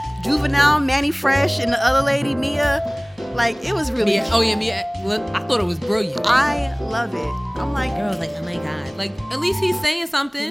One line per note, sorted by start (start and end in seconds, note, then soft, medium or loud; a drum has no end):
0.00 0.35 B1 medium
0.00 0.23 A5 loud
0.00 hi-hat pedal medium
0.00 ride medium
0.24 0.55 G3 medium
0.24 0.55 C4 medium
0.24 0.55 F#4 medium
0.24 0.55 B4 medium
0.24 0.56 E5 medium
0.24 0.37 G5 medium
0.36 0.68 C2 medium
0.36 0.69 F#5 medium
0.36 hi-hat pedal medium
0.36 ride medium
0.56 0.67 D3 medium
0.56 0.68 G3 medium
0.56 0.68 C4 medium
0.56 0.68 F#4 medium
0.56 0.68 B4 medium
0.56 snare soft
0.56 ride soft
0.68 1.00 E2 medium
0.68 ride medium
0.89 kick soft
1.01 1.33 F#2 medium
1.01 hi-hat pedal soft
1.01 ride medium
1.22 1.65 G3 medium
1.22 1.65 C4 medium
1.22 1.65 F#4 medium
1.22 1.65 B4 medium
1.22 1.65 E5 medium
1.22 ride soft
1.34 1.66 G2 loud
1.34 1.56 D#5 medium
1.34 ride medium
1.54 1.98 E5 loud
1.54 snare soft
1.67 1.99 A2 medium
1.67 ride medium
1.87 kick medium
1.99 2.30 B2 medium
1.99 hi-hat pedal soft
1.99 mid tom soft
2.10 mid tom medium
2.21 2.64 E3 medium
2.21 2.64 A3 medium
2.21 2.64 D4 medium
2.21 2.64 G4 medium
2.21 2.64 C5 medium
2.21 mid tom medium
2.31 2.63 E2 medium
2.31 floor tom medium
2.36 2.54 D#5 medium
2.43 floor tom medium
2.54 2.96 E5 medium
2.54 floor tom medium
2.64 2.97 A1 medium
2.64 kick medium
2.64 crash medium
2.85 snare soft
2.97 3.30 G1 medium
2.97 hi-hat pedal medium
2.97 ride medium
3.18 3.61 G3 medium
3.18 3.61 C4 medium
3.18 3.62 F4 medium
3.18 3.62 B4 medium
3.18 3.62 E5 medium
3.18 snare soft
3.18 ride medium
3.31 3.50 B1 medium
3.51 muted upright bass stroke soft
3.51 snare soft
3.63 3.83 C2 medium
3.63 3.85 A5 medium
3.63 snare soft
3.63 ride medium
3.84 3.97 C5 medium
3.84 muted upright bass stroke soft
3.84 kick medium
3.84 ride soft
3.96 4.27 D2 medium
3.96 4.18 E5 medium
3.96 hi-hat pedal soft
3.96 ride medium
4.17 4.59 E3 medium
4.17 4.60 A3 medium
4.17 4.60 D4 medium
4.17 4.60 G4 medium
4.17 4.60 C5 medium
4.17 4.30 G5 medium
4.17 ride soft
4.28 4.61 E2 medium
4.28 4.51 A5 medium
4.28 ride medium
4.40 snare soft
4.51 4.63 G5 medium
4.51 snare soft
4.62 4.81 F2 medium
4.62 5.58 F5 medium
4.62 ride medium
4.82 muted upright bass stroke soft
4.94 5.05 F#2 medium
4.94 hi-hat pedal medium
4.94 ride medium
5.05 5.15 F2 medium
5.15 5.26 E2 medium
5.15 5.59 E3 medium
5.15 5.59 A3 medium
5.15 5.59 D4 medium
5.15 5.59 G4 medium
5.15 5.59 C5 medium
5.15 ride soft
5.27 5.59 G2 medium
5.27 ride medium
5.60 5.92 F2 medium
5.60 ride medium
5.81 5.93 B4 medium
5.81 snare soft
5.81 ride medium
5.93 6.25 E2 medium
5.93 6.14 C5 medium
5.93 hi-hat pedal medium
6.14 6.57 F3 medium
6.14 6.57 B3 medium
6.14 6.57 E4 medium
6.14 6.57 A4 medium
6.14 6.57 D5 medium
6.14 6.27 D#5 medium
6.14 ride soft
6.26 6.57 D2 medium
6.26 6.47 E5 medium
6.37 snare medium
6.47 6.59 F5 medium
6.47 snare medium
6.58 6.90 C2 medium
6.58 7.09 G5 medium
6.58 kick medium
6.58 crash medium
6.79 7.10 G3 soft
6.79 7.10 C4 soft
6.79 7.10 F4 soft
6.79 7.10 B4 soft
6.79 7.10 E5 medium
6.90 7.22 A1 medium
6.90 hi-hat pedal medium
6.90 ride medium
7.12 7.23 F3 medium
7.12 7.23 B3 medium
7.12 7.23 E4 medium
7.12 7.24 A4 medium
7.12 7.24 D5 medium
7.12 7.24 B5 loud
7.12 ride soft
7.23 7.54 B1 medium
7.23 7.45 C6 medium
7.23 ride medium
7.45 7.57 B5 loud
7.55 7.87 C2 medium
7.55 7.75 F3 medium
7.55 7.75 A#3 medium
7.55 7.75 D#4 medium
7.55 7.75 G#4 medium
7.55 7.75 C#5 medium
7.55 7.77 A5 medium
7.55 ride medium
7.76 8.47 E3 medium
7.76 8.47 A3 medium
7.76 8.47 D4 medium
7.76 8.47 G4 medium
7.76 8.47 C5 medium
7.76 7.90 G5 medium
7.88 8.20 D2 medium
7.88 8.10 F5 medium
7.88 hi-hat pedal medium
7.88 ride medium
8.09 8.53 D5 medium
8.09 ride soft
8.21 8.53 E2 medium
8.21 ride medium
8.41 snare soft
8.53 8.85 F2 medium
8.53 9.44 E3 medium
8.53 9.45 A3 medium
8.53 9.45 D4 medium
8.53 9.45 G4 medium
8.53 9.45 C5 medium
8.53 ride medium
8.86 9.17 G2 medium
8.86 hi-hat pedal medium
8.86 ride medium
9.06 ride soft
9.18 9.50 A2 medium
9.18 9.40 C6 medium
9.18 ride medium
9.41 9.52 A#5 medium
9.51 9.83 G2 medium
9.51 9.85 A5 medium
9.51 ride medium
9.71 snare medium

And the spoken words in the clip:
Juvenile, Mannie Fresh, and the other lady, Mia. Like, it was really. Mia, oh yeah, Mia. Look, I thought it was brilliant. I love it. I'm like, Everyone was like, "Oh my god!" Like at least he's saying something.